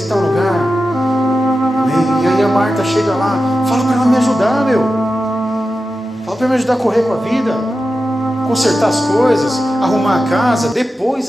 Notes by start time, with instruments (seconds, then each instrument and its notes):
Already playing: cello section A2
0.07 duduk G4
0.50 duduk F4
0.94 duduk C4
2.69 duduk E4
3.15 duduk C4
3.21 duduk D4
3.30 duduk C4
4.04 duduk A3
6.80 cello section A2, duduk A3
7.73 duduk C4
8.64 duduk D4
9.50 duduk C4
10.39 duduk A#3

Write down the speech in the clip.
em tal lugar? Amém? E aí a Marta chega lá, fala para ela me ajudar, meu. Fala para me ajudar a correr com a vida, consertar as coisas, arrumar a casa. Depois